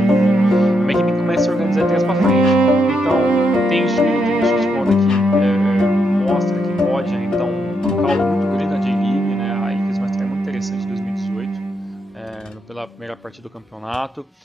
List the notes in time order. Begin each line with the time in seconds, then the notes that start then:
Already playing: A#2 G3
0.09 D4 C5
0.51 F4 C5
0.94 F3 F4 C5
1.37 D4 C5
1.60 G3
1.79 F3 F4 C5
2.23 G2 C4
2.68 D4 D5
2.89 D4
3.10 C4 F4 D5
3.54 A#3 F4 D5
3.98 D4 D5
4.42 F4 D5
4.87 G2 G3
5.33 D4 D5
5.80 F4 D5
6.28 F3 F4 D5
6.79 D4 D5
7.05 G3
7.32 F3 F4 D5
7.83 G2 G3
7.91 G3
7.98 D4
8.05 F4
8.12 A#4
8.19 F5